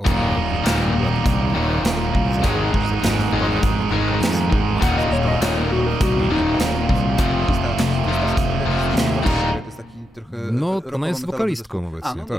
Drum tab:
CC |----------------|----------------|----------------|--------------x-|
HH |x---x---x---x---|x---x---x---x---|x---x---x---x---|x---x---x---x---|
SD |----o-------o---|----oo------o---|----o-------o---|----o-------o---|
BD |o-------o-----o-|o-o-----o-----o-|o-------o-----o-|o-o-----o-----o-|

CC |----------------|
HH |----------------|
SD |----------------|
BD |----------------|